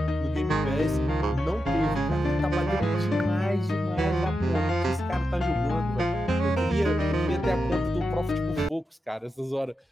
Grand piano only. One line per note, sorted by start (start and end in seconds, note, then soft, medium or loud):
0.08 0.31 D#3 medium
0.08 0.31 D#4 medium
0.08 0.32 D#5 medium
0.35 0.48 F#3 medium
0.35 0.48 F#4 medium
0.35 0.48 F#5 medium
0.50 0.74 G#3 medium
0.50 0.74 G#4 medium
0.50 0.74 G#5 medium
0.79 1.03 D#3 medium
0.79 1.03 D#4 medium
0.79 1.03 D#5 medium
1.08 1.32 F3 medium
1.08 1.32 F4 medium
1.08 1.33 F5 medium
1.37 1.61 C#3 medium
1.37 1.61 C#4 medium
1.37 1.61 C#5 medium
1.66 1.90 F3 medium
1.66 1.90 F4 medium
1.66 1.90 F5 medium
1.95 2.19 G#3 medium
1.95 2.19 G#4 medium
1.95 2.19 G#5 medium
2.24 2.36 D3 medium
2.24 2.36 D4 medium
2.24 2.36 D5 medium
2.38 2.62 D3 medium
2.38 2.62 D4 medium
2.38 2.63 D5 medium
2.68 2.79 F3 medium
2.68 2.80 F4 medium
2.68 2.80 F5 medium
2.82 3.06 G#3 medium
2.82 3.06 G#4 medium
2.82 3.06 G#5 medium
3.11 3.34 D3 loud
3.11 3.35 D4 medium
3.11 3.35 D5 loud
3.40 3.64 F#3 medium
3.40 3.64 F#4 medium
3.40 3.64 F#5 medium
3.69 3.92 D#3 medium
3.69 3.93 D#4 medium
3.69 3.93 D#5 medium
3.98 4.21 F#3 medium
3.98 4.21 F#4 medium
3.98 4.21 F#5 medium
4.26 4.49 G#3 medium
4.26 4.50 G#4 medium
4.26 4.50 G#5 medium
4.55 4.66 F3 medium
4.55 4.67 F4 medium
4.55 4.67 F5 medium
4.69 4.92 F3 medium
4.69 4.93 F4 medium
4.69 4.93 F5 medium
4.98 5.10 A3 medium
4.98 5.10 A4 medium
4.98 5.10 A5 medium
5.12 5.36 C4 medium
5.12 5.36 C5 medium
5.12 5.36 C6 medium
5.40 5.64 F3 medium
5.40 5.65 F4 medium
5.40 5.65 F5 medium
5.69 5.93 G#3 medium
5.69 5.93 G#4 medium
5.69 5.94 G#5 medium
5.99 6.22 F3 medium
5.99 6.22 F4 medium
5.99 6.23 F5 medium
6.28 6.51 G#3 medium
6.28 6.51 G#4 medium
6.28 6.52 G#5 medium
6.56 6.80 A#3 medium
6.56 6.80 A#4 medium
6.56 6.80 A#5 medium
6.85 6.97 D#3 medium
6.85 6.97 D#4 medium
6.85 6.97 D#5 medium
7.00 7.23 D#3 medium
7.00 7.23 D#4 medium
7.00 7.23 D#5 medium
7.28 7.40 G3 medium
7.28 7.40 G4 medium
7.28 7.40 G5 medium
7.43 7.66 A#3 medium
7.43 7.67 A#4 medium
7.43 7.67 A#5 medium
7.71 7.95 D#3 medium
7.71 7.95 D#4 medium
7.71 7.95 D#5 medium
8.01 8.24 F#3 medium
8.01 8.24 F#4 medium
8.01 8.24 F#5 medium
8.28 8.52 D#3 medium
8.28 8.52 D#4 medium
8.28 8.52 D#5 medium
8.57 8.69 A3 medium
8.57 8.69 A4 medium
8.57 8.69 A5 medium